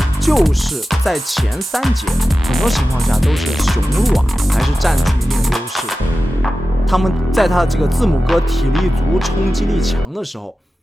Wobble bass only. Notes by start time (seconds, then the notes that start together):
Already playing: G1
0.36 E1
2.07 E1
2.77 E1
3.59 G1
4.05 E1
4.38 G1
5.07 E1
5.44 E1